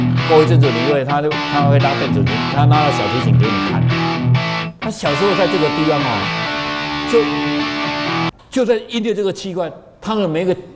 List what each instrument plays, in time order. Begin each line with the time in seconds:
Already playing: distorted electric guitar E2 B2
0.18 distorted electric guitar E2 B2 E3
0.42 distorted electric guitar E2 B2
0.63 distorted electric guitar A2 E3 A3
0.87 muted distorted electric guitar stroke
1.10 muted distorted electric guitar stroke
1.32 distorted electric guitar D3 A3 D4
1.57 distorted electric guitar E2 B2
1.80 distorted electric guitar A#2 F3 A#3
2.04 distorted electric guitar E2 B2
2.27 distorted electric guitar E2 B2 E3
2.50 distorted electric guitar E2 B2
2.73 distorted electric guitar E2 B2 E3
3.19 distorted electric guitar E2 B2
3.43 distorted electric guitar G2 D3 G3
3.67 distorted electric guitar E2 B2
3.90 distorted electric guitar E2 B2 E3
4.13 distorted electric guitar E2 B2
4.35 distorted electric guitar A2 E3 A3
4.60 muted distorted electric guitar stroke
4.83 muted distorted electric guitar stroke
5.06 distorted electric guitar D3 A3 D4
5.29 distorted electric guitar D3 A3 D4
5.98 distorted electric guitar G2 D3 G3
6.22 distorted electric guitar A2 E3 A3
6.44 distorted electric guitar D3 A3 D4
7.60 distorted electric guitar D3 A3 D4
7.83 distorted electric guitar D3 A3 D4
8.06 distorted electric guitar E2 B2 E3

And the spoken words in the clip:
过一阵子你以为他就他会拉电子琴，他拉了小提琴给你看。他小时候在这个地方哦，就就在音乐这个器官，他的每一个